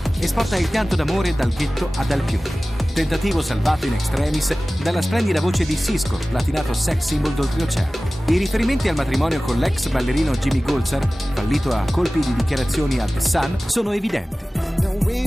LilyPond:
<<
  \new Staff \with { instrumentName = "Detuned saw bass" } { \clef bass \time 4/4 \key fis \minor \tempo 4 = 175 fis,,4. a,,2~ a,,8 | fis,,4. a,,2~ a,,8 | fis,,4. a,,2~ a,,8 | fis,,4. fis,2~ fis,8 |
fis,,4. a,,2~ a,,8 | fis,,4. a,,2~ a,,8 | fis,,4. a,,2~ a,,8 | fis,,4. gis,,8 fis,,2 |
fis,,4. a,,2~ a,,8 | fis,,4. a,,2~ a,,8 | }
  \new DrumStaff \with { instrumentName = "Drums" } \drummode { \time 4/4 <hh bd>16 tamb16 <hh tamb>8 <hh sn>8 <hh bd ss tamb>16 tamb16 <hh tamb>8 <hh bd tamb>8 <hh sn>16 ss16 <hh tamb>8 | <hh bd>16 tamb16 <hh tamb>8 <hh sn>8 <hh tamb>16 tamb16 <hh tamb>16 ss16 <hh bd tamb>8 <hh sn>16 bd16 <hh tamb>8 | <hh bd>16 tamb16 <hh tamb>8 <hh sn>8 <hh bd ss tamb>16 tamb16 <hh tamb>8 <hh bd tamb>8 <hh sn>16 ss16 <hh tamb>8 | <hh bd>16 tamb16 <hh tamb>8 <hh sn>16 sn16 <hh bd tamb>16 tamb16 <hh tamb>16 ss16 <hh tamb>8 <hh sn>8 <hh tamb>8 |
<cymc hh bd>16 tamb16 <hh tamb>8 <hh sn>8 <hho bd ss tamb>16 tamb16 <hh tamb>8 <hh bd tamb>8 <hh sn>16 ss16 <hho tamb>8 | <hh bd>16 tamb16 <hh tamb>8 <hh sn>8 <hho tamb>16 tamb16 <hh tamb>16 ss16 <hh bd tamb>8 <hh sn>16 bd16 <hho tamb>8 | <hh bd>16 tamb16 <hh tamb>8 <hh sn>8 <hho bd ss tamb>16 tamb16 <hh tamb>8 <hh bd tamb>8 <hh sn>16 ss16 <hho tamb>8 | <hh bd>16 tamb16 <hh tamb>8 <hh sn>8 <hho tamb>16 tamb16 <hh tamb>16 ss16 <hh bd tamb>8 <hh sn>16 bd16 <hho tamb>8 |
<hh bd>16 tamb16 <hh tamb>8 <hh sn>8 <hho bd ss tamb>16 tamb16 <hh tamb>8 <hh bd tamb>8 <hh sn>16 ss16 <hho tamb>8 | <hh bd>16 tamb16 <hh tamb>8 <hh sn>8 <hho tamb>16 tamb16 <hh tamb>16 ss16 <hh bd tamb>8 <hh sn>16 bd16 <hho tamb>8 | }
>>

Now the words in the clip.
esporta il pianto d'amore dal ghetto ad Albione. Tentativo salvato in extremis dalla splendida voce di Cisco, platinato sex symbol d'oltreoceano. I riferimenti al matrimonio con l'ex ballerino Jimmy Golzar, fallito a colpi di dichiarazioni a The Sun, sono evidenti.